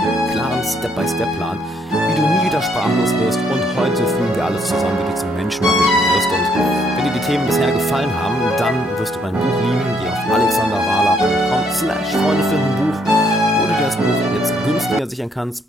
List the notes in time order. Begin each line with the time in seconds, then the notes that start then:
0.02 E2 E3 A3 C#4 A4 G#5
0.51 F#5
0.96 E2 E3 G#3 B3 G#4 G#5
1.90 A1 A2 E3 A3 C#4 E4 A4 A5
2.15 G#5
2.61 F#5
2.84 B1 B2 D3 F#3 B3 D4 F#4 E5
2.88 F#4
3.30 D5
3.76 B1 B2 E3 G#3 B3 E4 G#4 B4
4.23 C#5
4.69 C#2 C#3 F3 G#3 C#4 F4 G#4
5.60 C#2 C#3 F#3 A3 C#4 F#4 A4 C#6
5.86 B5
6.31 A5
6.54 D#2 D#3 F#3 B3 D#4 A4 G#5
6.59 A4
7.00 F#5
7.46 E2 E3 G#3 B3 E4 G#4 E5
7.94 G#5
8.40 B4
8.51 C#5
8.64 E5
8.87 B4
9.32 B1 B2 E3 G#3 B3 E4 G#4 B4
9.36 G#4
9.74 F#5
9.81 E5
10.04 F#5
10.17 G#5
10.25 E2 E3 A3 C#4 E4 A4 A5
10.30 A4
10.74 G#5
11.19 D2 D3 F#3 A3 D4 F#4 A4 F#5
11.66 E5
11.89 D5
12.01 E5
12.11 G1 G2 D3 G3 B3 D4 G4 B4 F#5
12.34 E5
13.05 A1 A2 E3 A3 C#4 E4 A4 A5
13.31 G#5
13.77 F#5
13.97 B1 B2 C#3 D3 B3 F#4 B4 E5
14.22 D5
14.80 F#5
14.89 E2 E3 A3 C#4 E4 A4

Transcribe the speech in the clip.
klaren Step-by-Step-Plan, wie du nie wieder sprachlos wirst und heute fügen wir alles zusammen, wie du zum Menschenmagneten wirst. Und wenn dir die Themen bisher gefallen haben, dann wirst du mein Buch lieben. Geh auf alexanderwala.com slash Freunde finden Buch, wo du dir das Buch jetzt günstiger sichern kannst.